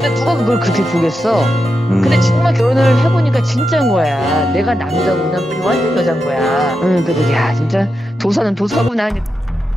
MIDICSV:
0, 0, Header, 1, 2, 480
1, 0, Start_track
1, 0, Key_signature, -5, "minor"
1, 0, Tempo, 465839
1, 46, Time_signature, 6, 3, 24, 8
1, 2447, Tempo, 478851
1, 5807, Tempo, 499584
1, 8844, End_track
2, 0, Start_track
2, 0, Title_t, "Harpsichord"
2, 0, Program_c, 0, 6
2, 0, Note_on_c, 0, 46, 44
2, 0, Note_on_c, 0, 53, 41
2, 0, Note_on_c, 0, 61, 41
2, 18, Note_on_c, 0, 65, 37
2, 31, Note_on_c, 0, 77, 73
2, 240, Note_off_c, 0, 77, 0
2, 265, Note_on_c, 0, 79, 74
2, 394, Note_on_c, 0, 75, 53
2, 395, Note_off_c, 0, 79, 0
2, 518, Note_on_c, 0, 77, 72
2, 520, Note_off_c, 0, 75, 0
2, 658, Note_on_c, 0, 45, 51
2, 664, Note_off_c, 0, 53, 0
2, 676, Note_on_c, 0, 53, 44
2, 688, Note_off_c, 0, 46, 0
2, 708, Note_on_c, 0, 60, 44
2, 716, Note_off_c, 0, 61, 0
2, 723, Note_off_c, 0, 65, 0
2, 726, Note_off_c, 0, 77, 0
2, 735, Note_on_c, 0, 65, 43
2, 754, Note_on_c, 0, 75, 83
2, 876, Note_on_c, 0, 72, 59
2, 880, Note_off_c, 0, 75, 0
2, 988, Note_on_c, 0, 73, 76
2, 1000, Note_off_c, 0, 72, 0
2, 1199, Note_off_c, 0, 73, 0
2, 1216, Note_on_c, 0, 72, 71
2, 1357, Note_on_c, 0, 46, 52
2, 1370, Note_off_c, 0, 53, 0
2, 1382, Note_on_c, 0, 53, 42
2, 1410, Note_off_c, 0, 45, 0
2, 1414, Note_on_c, 0, 61, 43
2, 1427, Note_off_c, 0, 65, 0
2, 1434, Note_off_c, 0, 72, 0
2, 1436, Note_off_c, 0, 60, 0
2, 1440, Note_on_c, 0, 65, 40
2, 1461, Note_on_c, 0, 73, 74
2, 1698, Note_on_c, 0, 75, 79
2, 1717, Note_off_c, 0, 73, 0
2, 2078, Note_off_c, 0, 46, 0
2, 2090, Note_on_c, 0, 46, 58
2, 2099, Note_off_c, 0, 53, 0
2, 2111, Note_on_c, 0, 53, 49
2, 2129, Note_off_c, 0, 61, 0
2, 2141, Note_on_c, 0, 61, 45
2, 2152, Note_off_c, 0, 65, 0
2, 2164, Note_on_c, 0, 65, 50
2, 2186, Note_on_c, 0, 77, 81
2, 2193, Note_off_c, 0, 75, 0
2, 2601, Note_off_c, 0, 77, 0
2, 2662, Note_on_c, 0, 82, 90
2, 2825, Note_off_c, 0, 46, 0
2, 2837, Note_on_c, 0, 46, 57
2, 2844, Note_off_c, 0, 53, 0
2, 2856, Note_on_c, 0, 53, 50
2, 2870, Note_off_c, 0, 61, 0
2, 2881, Note_off_c, 0, 65, 0
2, 2887, Note_on_c, 0, 61, 49
2, 2906, Note_on_c, 0, 65, 49
2, 2914, Note_off_c, 0, 82, 0
2, 2920, Note_on_c, 0, 73, 89
2, 3403, Note_off_c, 0, 73, 0
2, 3416, Note_on_c, 0, 75, 93
2, 3649, Note_off_c, 0, 75, 0
2, 3650, Note_on_c, 0, 77, 95
2, 3849, Note_off_c, 0, 77, 0
2, 3883, Note_on_c, 0, 78, 88
2, 4084, Note_off_c, 0, 78, 0
2, 4120, Note_on_c, 0, 80, 88
2, 4265, Note_on_c, 0, 42, 57
2, 4274, Note_off_c, 0, 46, 0
2, 4284, Note_off_c, 0, 53, 0
2, 4287, Note_on_c, 0, 58, 49
2, 4299, Note_off_c, 0, 61, 0
2, 4308, Note_off_c, 0, 65, 0
2, 4316, Note_on_c, 0, 61, 49
2, 4323, Note_off_c, 0, 80, 0
2, 4341, Note_on_c, 0, 66, 49
2, 4354, Note_on_c, 0, 82, 90
2, 4870, Note_off_c, 0, 82, 0
2, 4973, Note_on_c, 0, 78, 69
2, 5003, Note_on_c, 0, 39, 59
2, 5006, Note_off_c, 0, 58, 0
2, 5015, Note_off_c, 0, 42, 0
2, 5018, Note_on_c, 0, 58, 48
2, 5041, Note_off_c, 0, 61, 0
2, 5049, Note_on_c, 0, 60, 52
2, 5051, Note_off_c, 0, 66, 0
2, 5063, Note_on_c, 0, 66, 50
2, 5086, Note_on_c, 0, 75, 84
2, 5089, Note_off_c, 0, 78, 0
2, 5447, Note_off_c, 0, 75, 0
2, 5451, Note_on_c, 0, 73, 62
2, 5568, Note_off_c, 0, 73, 0
2, 5582, Note_on_c, 0, 72, 68
2, 5694, Note_off_c, 0, 72, 0
2, 5699, Note_on_c, 0, 73, 59
2, 5723, Note_on_c, 0, 40, 56
2, 5729, Note_off_c, 0, 58, 0
2, 5741, Note_on_c, 0, 58, 44
2, 5743, Note_off_c, 0, 39, 0
2, 5758, Note_off_c, 0, 60, 0
2, 5770, Note_on_c, 0, 60, 49
2, 5774, Note_off_c, 0, 66, 0
2, 5792, Note_on_c, 0, 67, 43
2, 5805, Note_on_c, 0, 76, 83
2, 5813, Note_off_c, 0, 73, 0
2, 6038, Note_off_c, 0, 76, 0
2, 6040, Note_on_c, 0, 74, 78
2, 6269, Note_on_c, 0, 72, 77
2, 6272, Note_off_c, 0, 74, 0
2, 6422, Note_on_c, 0, 41, 54
2, 6445, Note_off_c, 0, 40, 0
2, 6453, Note_on_c, 0, 57, 42
2, 6455, Note_off_c, 0, 58, 0
2, 6460, Note_off_c, 0, 60, 0
2, 6471, Note_off_c, 0, 72, 0
2, 6472, Note_on_c, 0, 60, 42
2, 6479, Note_off_c, 0, 67, 0
2, 6496, Note_on_c, 0, 65, 44
2, 6511, Note_on_c, 0, 75, 83
2, 6629, Note_off_c, 0, 75, 0
2, 6643, Note_on_c, 0, 72, 58
2, 6736, Note_on_c, 0, 73, 64
2, 6756, Note_off_c, 0, 72, 0
2, 6947, Note_off_c, 0, 73, 0
2, 6999, Note_on_c, 0, 72, 67
2, 7113, Note_on_c, 0, 69, 48
2, 7117, Note_off_c, 0, 72, 0
2, 7150, Note_on_c, 0, 46, 46
2, 7169, Note_off_c, 0, 41, 0
2, 7175, Note_on_c, 0, 58, 38
2, 7185, Note_off_c, 0, 57, 0
2, 7194, Note_off_c, 0, 60, 0
2, 7202, Note_on_c, 0, 61, 37
2, 7207, Note_off_c, 0, 65, 0
2, 7222, Note_on_c, 0, 65, 37
2, 7235, Note_off_c, 0, 69, 0
2, 7245, Note_on_c, 0, 70, 63
2, 7864, Note_off_c, 0, 70, 0
2, 8610, Note_off_c, 0, 46, 0
2, 8623, Note_off_c, 0, 58, 0
2, 8636, Note_off_c, 0, 61, 0
2, 8646, Note_off_c, 0, 65, 0
2, 8673, Note_on_c, 0, 77, 85
2, 8676, Note_on_c, 0, 46, 62
2, 8691, Note_on_c, 0, 73, 59
2, 8692, Note_on_c, 0, 70, 62
2, 8844, Note_off_c, 0, 46, 0
2, 8844, Note_off_c, 0, 70, 0
2, 8844, Note_off_c, 0, 73, 0
2, 8844, Note_off_c, 0, 77, 0
2, 8844, End_track
0, 0, End_of_file